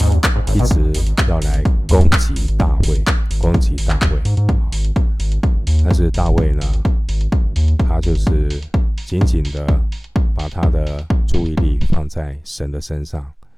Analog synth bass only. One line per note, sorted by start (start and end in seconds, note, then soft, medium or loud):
0.00 0.18 D#2 medium
0.47 0.57 G#1 loud
0.59 0.77 G#1 medium
0.94 1.13 G#1 loud
1.42 1.60 G#1 loud
1.77 1.86 G#1 medium
1.89 2.07 D#2 medium
2.36 2.46 G#1 medium
2.48 2.66 G#1 medium
2.83 3.02 G#1 medium
3.31 3.49 G#1 loud
3.66 3.75 G#1 loud
3.78 3.96 G#1 medium
4.25 4.35 G#2 medium
4.37 4.55 G#2 loud
4.72 4.91 G#1 medium
5.20 5.38 G#1 loud
5.55 5.64 G#1 medium
5.67 5.85 D#2 medium
6.14 6.24 G#1 loud
6.26 6.44 G#1 medium
6.61 6.80 G#1 medium
7.09 7.27 G#1 loud
7.44 7.53 G#1 medium
7.56 7.74 D#2 medium
8.03 8.12 G#1 loud
8.15 8.24 G#1 medium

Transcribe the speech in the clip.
一直要来攻击大卫，攻击大卫。啊，但是大卫呢，他就是紧紧的把他的注意力放在神的身上，